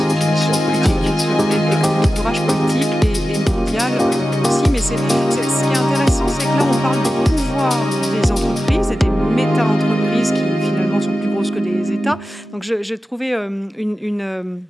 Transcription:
0.00 3.43 D#3 medium
0.00 0.11 G#3 medium
0.00 3.43 G#3 medium
0.00 0.11 C4 medium
0.00 3.47 C4 medium
0.00 0.11 D#4 medium
0.00 3.43 F4 medium
0.00 5.59 F4 medium
0.00 0.11 G4 medium
0.00 8.69 D#5 medium
0.00 3.47 G#5 medium
0.10 cabasa soft
0.21 closed hi-hat medium
0.21 cabasa soft
0.41 closed hi-hat soft
0.41 cabasa soft
0.53 cabasa medium
0.74 cabasa soft
0.86 1.09 G#3 medium
0.86 1.09 C4 medium
0.86 1.08 D#4 medium
0.86 1.09 G4 medium
0.86 kick loud
0.86 closed hi-hat medium
0.86 cabasa soft
1.06 closed hi-hat soft
1.06 cabasa soft
1.19 cabasa medium
1.39 1.55 G#3 medium
1.39 1.55 C4 medium
1.39 1.55 D#4 medium
1.39 1.55 G4 medium
1.39 cabasa soft
1.51 closed hi-hat medium
1.51 cabasa soft
1.71 closed hi-hat soft
1.71 cabasa soft
1.83 2.06 G#3 medium
1.83 2.06 C4 medium
1.83 2.06 D#4 medium
1.83 2.06 G4 medium
1.83 cabasa medium
2.04 kick loud
2.04 cabasa soft
2.16 closed hi-hat medium
2.16 cabasa soft
2.37 closed hi-hat soft
2.37 cabasa soft
2.49 2.72 G#3 medium
2.49 2.72 C4 medium
2.49 2.72 D#4 medium
2.49 2.72 G4 medium
2.49 cabasa medium
2.69 closed hi-hat soft
2.69 cabasa soft
2.81 closed hi-hat medium
2.81 cabasa soft
2.92 closed hi-hat soft
3.02 kick medium
3.02 cabasa soft
3.15 cabasa medium
3.34 cabasa soft
3.46 8.64 C#3 medium
3.46 8.64 G3 medium
3.46 3.69 A#3 medium
3.46 3.69 C#4 medium
3.46 8.68 C#4 medium
3.46 8.64 D#4 medium
3.46 3.69 F4 medium
3.46 3.69 G4 medium
3.46 kick loud
3.46 closed hi-hat medium
3.46 cabasa soft
3.67 closed hi-hat soft
3.67 cabasa soft
3.80 cabasa medium
3.90 8.68 G4 medium
3.99 4.16 A#3 medium
3.99 4.16 C#4 medium
3.99 4.16 F4 medium
3.99 4.16 G4 medium
3.99 cabasa soft
4.12 closed hi-hat medium
4.12 cabasa soft
4.32 closed hi-hat soft
4.32 cabasa soft
4.44 4.67 A#3 medium
4.44 4.67 C#4 medium
4.44 4.67 F4 medium
4.44 4.67 G4 medium
4.44 cabasa medium
4.65 kick medium
4.65 cabasa soft
4.77 closed hi-hat medium
4.77 cabasa soft
4.96 8.68 A#5 medium
4.96 closed hi-hat soft
4.96 cabasa soft
5.10 5.32 A#3 medium
5.10 5.32 C#4 medium
5.10 5.32 F4 medium
5.10 5.32 G4 medium
5.10 cabasa medium
5.30 closed hi-hat soft
5.30 cabasa soft
5.42 closed hi-hat medium
5.42 cabasa soft
5.63 closed hi-hat soft
5.63 cabasa soft
5.75 cabasa medium
5.95 cabasa soft
6.07 6.30 A#3 medium
6.07 6.30 C#4 medium
6.07 6.30 F4 medium
6.07 6.30 G4 medium
6.07 kick loud
6.07 closed hi-hat medium
6.07 cabasa soft
6.28 closed hi-hat soft
6.28 cabasa soft
6.40 cabasa medium
6.60 6.77 A#3 medium
6.60 6.77 C#4 medium
6.60 6.76 F4 medium
6.60 6.76 G4 medium
6.60 cabasa soft
6.73 closed hi-hat medium
6.73 cabasa soft
6.93 closed hi-hat soft
6.93 cabasa soft
7.05 7.28 A#3 medium
7.05 7.28 C#4 medium
7.05 7.28 F4 medium
7.05 7.28 G4 medium
7.05 cabasa medium
7.26 kick medium
7.26 closed hi-hat soft
7.26 cabasa soft
7.37 closed hi-hat medium
7.37 cabasa soft
7.58 closed hi-hat soft
7.58 cabasa soft
7.61 closed hi-hat soft
7.65 closed hi-hat soft
7.67 closed hi-hat soft
7.68 closed hi-hat soft
7.68 cabasa medium
7.91 closed hi-hat soft
7.91 cabasa soft
8.03 closed hi-hat medium
8.03 cabasa soft
8.23 8.54 A#3 medium
8.23 8.54 C#4 medium
8.23 8.54 F4 medium
8.23 8.54 G4 medium
8.23 kick medium
8.23 closed hi-hat soft
8.23 cabasa soft
8.36 cabasa medium
8.56 closed hi-hat soft
8.56 cabasa soft
8.68 11.77 D#3 medium
8.68 11.77 G#3 medium
8.68 8.90 G#3 medium
8.68 11.77 C4 medium
8.68 8.90 C4 medium
8.68 8.90 D#4 medium
8.68 11.77 F4 medium
8.68 8.90 G4 medium
8.68 kick loud
8.80 11.88 F4 medium
8.91 11.99 D#5 medium
9.01 12.09 G#3 medium
9.01 12.10 C4 medium
9.01 12.09 D#4 medium
9.01 12.09 G4 medium
9.01 kick loud

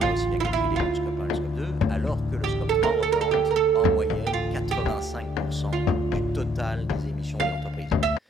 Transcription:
0.00 0.75 A1 medium
0.00 3.82 D2 medium
0.00 0.40 F4 medium
0.00 frame drum medium
0.40 0.44 E4 medium
0.45 0.53 F4 medium
0.53 0.76 E4 medium
0.76 1.77 D3 medium
0.76 1.41 F4 medium
0.76 frame drum medium
1.30 frame drum medium
1.81 2.05 D2 loud
1.81 frame drum medium
2.07 2.79 A1 medium
2.44 2.69 G4 medium
2.69 2.81 A4 medium
2.82 3.80 D3 medium
2.82 3.02 A#4 medium
2.82 frame drum medium
3.03 3.12 A4 medium
3.12 3.21 A#4 medium
3.21 3.31 A4 medium
3.31 3.50 G4 medium
3.31 frame drum medium
3.51 3.55 A#4 medium
3.56 4.23 A4 medium
3.82 7.90 D2 medium
3.82 4.08 D2 medium
3.82 frame drum loud
4.10 4.82 A1 medium
4.10 frame drum medium
4.27 4.33 G4 medium
4.33 4.71 F4 medium
4.71 5.72 G4 medium
4.85 5.84 D3 medium
4.85 frame drum medium
5.37 frame drum medium
5.73 6.41 F4 medium
5.87 6.12 D2 medium
5.87 frame drum medium
6.12 6.85 A1 medium
6.12 frame drum medium
6.90 7.88 D3 medium
6.90 frame drum medium
7.40 8.02 F5 medium
7.40 frame drum medium
7.91 8.19 D2 medium
7.91 8.15 D2 medium
7.91 frame drum medium
8.03 8.19 E5 loud

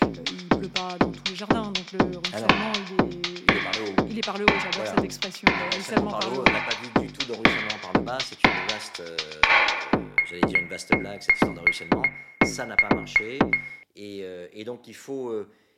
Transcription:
0.02 kick loud
0.02 maracas soft
0.14 maracas soft
0.26 open hi-hat loud
0.26 maracas loud
0.39 maracas soft
0.51 kick loud
0.51 maracas medium
0.63 maracas soft
0.76 open hi-hat loud
0.76 maracas loud
0.89 maracas soft
1.01 kick loud
1.01 maracas medium
1.13 maracas soft
1.26 open hi-hat loud
1.26 maracas medium
1.38 maracas soft
1.50 kick loud
1.50 maracas medium
1.63 maracas soft
1.75 open hi-hat loud
1.75 maracas loud
1.88 maracas soft
2.00 kick loud
2.00 maracas soft
2.13 maracas soft
2.24 open hi-hat loud
2.24 maracas medium
2.37 maracas soft
2.49 finger snap loud
2.49 kick loud
2.49 maracas soft
2.62 maracas soft
2.74 open hi-hat loud
2.74 maracas medium
2.86 maracas soft
2.99 kick loud
2.99 maracas soft
3.11 maracas soft
3.24 open hi-hat loud
3.24 maracas medium
3.36 maracas soft
3.49 finger snap loud
3.49 kick loud
3.49 maracas medium
3.61 maracas soft
3.73 open hi-hat loud
3.73 maracas medium
3.86 maracas soft
3.98 kick loud
3.98 maracas soft
4.10 maracas soft
4.23 open hi-hat medium
4.23 maracas medium
4.35 maracas soft
4.48 finger snap loud
4.48 kick loud
4.48 maracas soft
4.60 maracas soft
4.72 open hi-hat loud
4.72 maracas medium
4.85 maracas soft
4.97 kick loud
4.97 maracas soft
5.09 maracas soft
5.22 open hi-hat loud
5.22 maracas medium
5.34 maracas soft
5.47 finger snap loud
5.47 kick loud
5.47 maracas medium
5.59 maracas soft
5.72 open hi-hat loud
5.72 maracas medium
5.84 maracas soft
5.96 kick loud
5.96 maracas soft
6.09 maracas soft
6.21 open hi-hat medium
6.21 maracas medium
6.34 maracas soft
6.46 finger snap loud
6.46 kick loud
6.46 maracas soft
6.58 maracas soft
6.70 open hi-hat loud
6.70 maracas medium
6.83 maracas soft
6.96 kick loud
6.96 maracas medium
7.08 maracas soft
7.20 open hi-hat loud
7.20 maracas medium
7.33 maracas soft
7.45 finger snap loud
7.45 kick loud
7.45 maracas medium
7.58 maracas soft
7.70 open hi-hat loud
7.70 maracas medium
7.83 maracas soft
7.95 kick loud
7.95 maracas soft
8.07 maracas soft
8.20 open hi-hat medium
8.20 maracas medium
8.32 maracas soft
8.44 finger snap loud
8.44 kick loud
8.44 maracas soft
8.56 maracas soft
8.69 open hi-hat loud
8.69 maracas medium
8.82 maracas soft
8.95 maracas medium
9.06 maracas soft
9.18 open hi-hat loud
9.18 maracas medium
9.31 maracas soft
9.43 finger snap loud
9.43 maracas medium
9.56 maracas soft
9.68 open hi-hat loud
9.68 maracas medium
9.81 maracas soft
9.93 kick loud
10.18 claves soft
10.43 kick loud
10.55 claves soft
10.92 kick loud
10.92 claves soft
11.30 claves soft
11.42 kick loud
11.67 claves soft
11.92 kick loud
12.04 claves soft
12.41 kick loud
12.41 claves soft
12.78 claves soft
12.91 kick loud
13.16 claves soft
13.40 kick loud
13.53 claves soft

